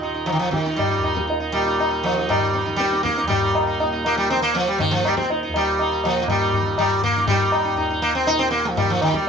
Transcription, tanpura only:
Already playing: D#2 A#2 D#3
0.41 D#3
0.98 D#2
1.53 A#2
2.12 D#3
2.67 D#3
3.23 D#2
3.81 A#2
4.35 D#3
4.92 D#3
5.48 D#2
6.04 A#2
6.61 D#3
7.16 D#3
7.73 D#2
8.28 A#2
8.84 D#3

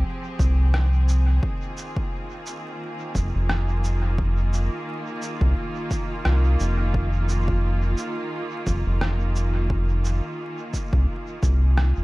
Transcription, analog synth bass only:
0.39 C2
3.15 F1
3.35 F1
5.41 C2
6.26 C2
6.60 F1
8.67 F1
8.86 F1
10.93 C2
11.43 C2
11.97 F1

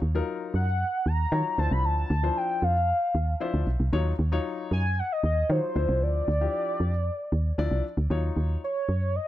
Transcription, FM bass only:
0.02 D#2
0.54 F#2
1.06 D#2
1.32 D#3
1.58 D2
1.71 C2
1.84 D2
2.10 D2
2.62 F2
3.15 D#2
3.54 D2
3.67 B1
3.80 C2
3.93 D#2
4.19 D#2
4.71 F#2
5.23 D#2
5.50 D#3
5.76 D2
5.89 C2
6.02 D2
6.28 D2
6.80 F2
7.32 D#2
7.58 D2
7.71 C2
7.97 D2
8.10 D#2
8.37 D#2
8.89 F#2

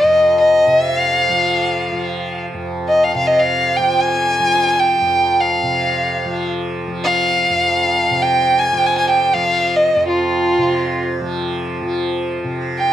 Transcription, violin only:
Already playing: D#5
0.38 D#5
0.75 E5
0.98 F5
2.88 D#5
3.04 F5
3.17 F5
3.27 D#5
3.39 F5
3.76 G5
4.00 G#5
4.80 G5
5.40 F5
7.04 F5
8.22 G5
8.59 G#5
8.74 G5
8.86 G#5
8.98 G#5
9.10 G5
9.34 F5
9.76 D#5
10.09 F4
12.79 G5

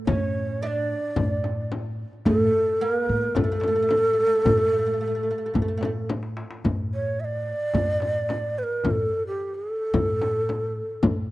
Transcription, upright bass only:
0.07 A2
1.17 A2
2.26 A2
3.09 A2
3.36 A2
4.46 A2
5.55 A2
6.65 A2
7.74 A2
8.84 A2
9.94 A2
11.03 A2

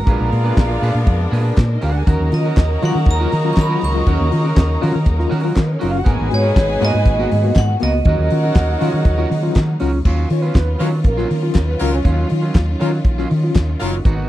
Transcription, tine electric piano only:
2.07 D#3
2.32 C#4 F4
2.82 F#3 C#4 F4
3.20 F#3 C#4 F4
3.32 D#3
3.44 F#3 C#4 F4
3.69 F#3 C#4 F4
3.82 D#3
3.94 F#3 C#4 F4
4.07 D#3
4.32 C#4 F4
4.82 F#3 C#4 F4
5.19 F#3 C#4 F4
5.31 D#3
5.44 F#3 C#4 F4
5.57 D#3
5.81 F#3 C#4 F4
5.94 C#4 F4
6.07 G#2 D#3
6.31 B3 F#4
6.81 A#3 B3 F#4
7.19 A#3 B3 F#4
7.31 G#2 D#3
7.43 A#3 B3 F#4
7.56 G#2 D#3
7.80 A#3 B3 F#4
7.93 B3 F#4
8.06 D#3
8.31 C#4 F4
8.81 F#3 C#4 F4
9.18 F#3 C#4 F4
9.30 D#3
9.43 F#3 C#4 F4
9.56 D#3
9.80 F#3 C#4 F4
9.92 C#4 F4
10.05 D#3
10.30 C#4 F4
10.79 F#3 C#4 F4
11.18 F#3 C#4 F4
11.30 D#3
11.42 F#3 C#4 F4
11.55 D#3
11.81 F#3 C#4 F4
11.94 C#4 F4
12.06 D#3
12.30 C#4 F4
12.80 F#3 C#4 F4
13.18 F#3 C#4 F4
13.31 D#3
13.43 F#3 C#4 F4
13.57 D#3
13.81 F#3 C#4 F4
13.94 C#4 F4
14.06 G#2 D#3

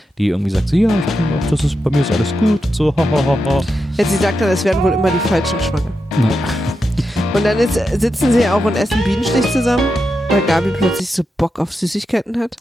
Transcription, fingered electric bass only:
0.55 A#1
1.07 A#1
1.42 D2
1.59 D2
2.12 F2
2.64 A#1
2.98 F2
3.16 D2
3.50 F2
3.68 D2
4.02 D2
4.20 F2
4.73 D#1
5.24 D#1
5.59 G1
5.77 G#1
6.29 D#2
6.82 A#1
7.16 F2
7.34 D2
7.69 F2
7.87 D2
8.20 D2
8.38 F2
8.91 D#1
9.26 A#1
9.44 A#1
9.96 C#2
10.48 G1

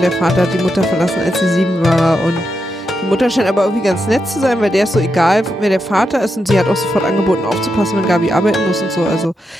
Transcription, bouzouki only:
0.05 C#5
0.11 C#5
0.30 D5
0.38 D5
0.44 D5
0.52 D5
0.59 D5
0.68 D5
0.83 E5
1.08 D5
1.35 C#5
1.85 D5
1.92 E5
1.98 D5
2.89 A#4
6.50 A#4
7.52 A4
8.54 C#5

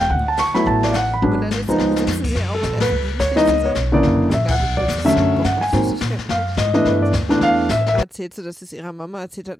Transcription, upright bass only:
0.09 D2
0.55 muted upright bass stroke
0.66 A1
1.22 G#1
1.67 D2
1.78 C#2
2.06 F2
2.35 F#2
2.63 B1
2.72 A1
2.81 F#1
2.90 C#2
3.19 D2
3.47 C#2
3.75 B1
4.03 F#1
4.32 A#1
4.60 B1
4.88 E2
5.16 F#2
5.44 G2
5.73 G#2
5.90 muted upright bass stroke
6.01 A#2
6.18 muted upright bass stroke
6.29 F#2
6.57 G#2
6.85 G2
7.13 D2
7.41 E2
7.69 A1
7.98 G#1

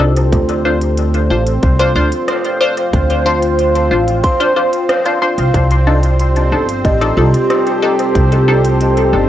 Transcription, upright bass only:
Already playing: C2
0.32 D2
1.30 A1
1.63 C2
1.95 D2
2.93 D2
3.91 A1
5.38 C2
5.54 C2
6.52 G1
6.85 A1
7.17 C2
8.15 C2
9.13 G1

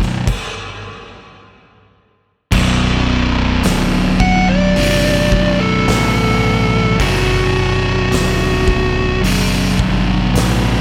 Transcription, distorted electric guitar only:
Already playing: B1 F#2 B2
2.51 B1 F#2 B2
4.76 B1 F#2 B2
6.99 B1 F#2 B2
9.23 B1 F#2 B2

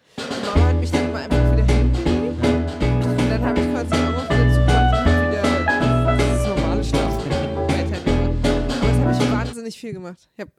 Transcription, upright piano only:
0.92 B3 D4 E4 G#4
1.30 B3 D4 E4 B4
2.42 B3 D4 E4 G#4
3.05 B3 D4 E4 G#4
3.43 B3 D4 E4 G#4
5.68 B3 D4 E4 G#4
6.05 B3 D4 E4 G#4
6.93 A3 C#4 E4 G4
7.55 A3 C#4 E4 G4
8.43 B3 D4 E4 G#4
9.04 B3 D4 E4 F#4

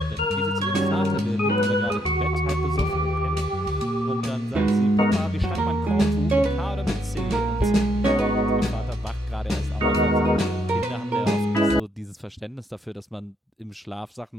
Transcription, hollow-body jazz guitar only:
0.74 D#3 G3 C#4 F#4
1.49 F#3 B3 D#4
4.55 G#3 D#4 F#4 B4
5.44 F#3 F#4
5.58 A#3 A#4
5.87 G#3 G#4
6.31 C#4 C#5
6.45 B3 B4
7.17 F#3 F#4
7.32 A#3 A#4
7.62 G#3 G#4
8.04 C#4 C#5
8.19 B3 B4
10.25 D#4
10.40 F#4
10.69 A#4
10.83 B4
11.12 A#4
11.27 G#4
11.56 E4

